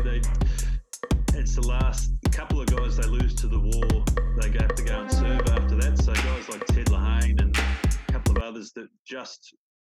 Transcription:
Already playing: 808-style bass F1
0.23 closed hi-hat
0.41 kick
0.58 closed hi-hat
0.93 closed hi-hat
1.03 cross-stick
1.11 808-style bass F1, kick
1.28 808-style bass F1, kick, closed hi-hat
1.63 closed hi-hat
1.81 kick
1.98 closed hi-hat
2.25 kick
2.32 closed hi-hat
2.50 kick
2.68 808-style bass F1, kick, closed hi-hat
2.78 cross-stick
3.02 closed hi-hat
3.20 kick
3.37 closed hi-hat
3.55 808-style bass D#1
3.72 closed hi-hat
3.82 cross-stick
3.90 kick
4.07 808-style bass F1, kick, closed hi-hat
4.17 cross-stick
4.42 closed hi-hat
4.60 kick
4.70 cross-stick
4.77 closed hi-hat, swell
4.87 closed hi-hat
5.12 808-style bass A#1, closed hi-hat
5.22 808-style bass F1
5.39 cross-stick
5.47 808-style bass C2, kick, closed hi-hat
5.57 cross-stick
5.82 closed hi-hat
5.99 kick
6.17 clap, closed hi-hat
6.51 closed hi-hat
6.61 cross-stick
6.69 808-style bass C2, kick
6.86 808-style bass C2, kick, closed hi-hat
7.21 closed hi-hat
7.39 kick
7.56 clap, closed hi-hat
7.84 kick
7.91 closed hi-hat
8.09 kick
8.26 808-style bass C2, kick, closed hi-hat
8.36 cross-stick

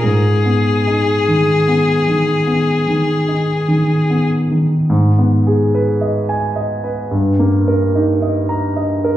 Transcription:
0.04 grand piano G#2, violin G#4
0.46 grand piano B3
0.87 grand piano D#4
1.28 grand piano D#3
1.68 grand piano B3
2.08 grand piano D#3
2.47 grand piano B3
2.87 grand piano D#3
3.28 grand piano D#4
3.68 grand piano D#3
4.10 grand piano B3
4.51 grand piano D#3
4.90 grand piano G#2
5.18 grand piano B3
5.47 grand piano G#4
5.74 grand piano B4
6.01 grand piano D#5
6.29 grand piano G#5
6.56 grand piano D#5
6.84 grand piano B4
7.11 grand piano G2
7.39 grand piano A#3
7.68 grand piano A#4
7.95 grand piano D#4
8.22 grand piano D#5
8.49 grand piano A#5
8.76 grand piano D#5
9.04 grand piano A#4

